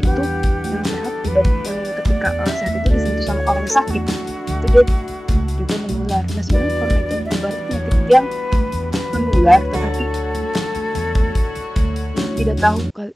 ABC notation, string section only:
X:1
M:4/4
L:1/8
Q:1/4=74
K:D
V:1 name="String section"
[E,B,DGf]6- [E,B,DGf] [A,DE]- | [A,DE]8 | [E,G,B,DF]6- [E,G,B,DF] [D,A,EFc]- | [D,A,EFc]8 |]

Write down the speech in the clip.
itu yang sehat tiba yang ketika orang sehat itu disentuh sama orang yang sakit itu dia juga menular. Nah sebenarnya corona itu ibarat penyakit yang menular tetapi tidak tahu